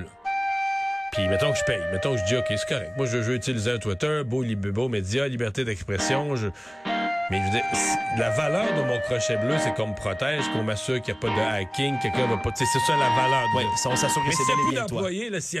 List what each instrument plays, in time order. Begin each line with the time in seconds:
0.25 flute G5
1.14 flute D#5
1.58 flute D5
2.03 flute D#5
5.98 clean electric guitar G3 A#3 D#4 G4
6.85 clean electric guitar G3 A#3 D#4 G4, flute F5
7.32 flute G5
7.73 clean electric guitar G3 A#3 D#4 G4
8.01 muted clean electric guitar stroke
8.20 flute D#5
8.62 clean electric guitar G3 A#3 D#4 G4, flute D5
8.89 muted clean electric guitar stroke
9.07 flute D#5
9.50 clean electric guitar G3 A#3 D#4 G4
10.38 clean electric guitar G3 A#3 D#4 G4
11.26 clean electric guitar G3 A#3 D#4 G4
11.72 flute G5
12.14 clean electric guitar G3 A#3 D#4 G4
12.41 muted clean electric guitar stroke
12.59 flute A#5
13.01 clean electric guitar G3 A#3 D#4 G4
13.90 clean electric guitar G3 A#3 D#4 G4, flute A#5
14.34 flute C6